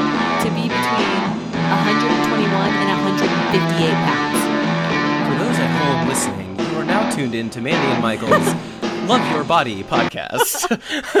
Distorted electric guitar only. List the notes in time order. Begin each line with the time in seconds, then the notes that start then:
Already playing: D3
0.14 E2
0.42 E2
0.70 B2
0.99 G2
1.27 E2
1.54 E2
1.83 D3
2.39 E2
2.68 D3
3.24 E2
3.52 E3
3.81 E2
4.07 D3
4.62 E2
4.90 D3
5.48 E2
5.75 E3
6.04 E2 B2 E3
6.88 E2 B2 E3
7.71 E2 B2 E3
8.27 E2 B2 E3
9.11 E2 B2 E3
9.95 E2 B2 E3